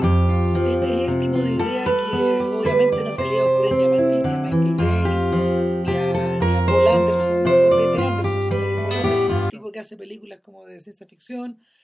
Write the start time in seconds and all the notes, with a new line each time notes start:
Already playing: F3
0.02 F2 G4
0.29 F4
0.55 F3
0.82 C4
1.07 C3
1.35 F4
1.59 G3 A4
1.86 B4
2.13 B3
2.40 G4
2.65 D3 B4
2.92 D5
3.18 C3 C5
3.45 G4
3.71 C4
3.98 E4
4.24 D3
4.52 E3
4.78 F2 F4
5.05 G4
5.32 F3
5.87 C3 G4
6.14 A4
6.40 F2 A#4
6.68 C5
6.92 F3
7.19 F4
7.45 C3 C5
7.71 D5
7.96 G2 F4
8.24 G4
8.51 G3 B4
8.77 A3
8.91 B3
9.04 A2 G4
9.29 G2 F4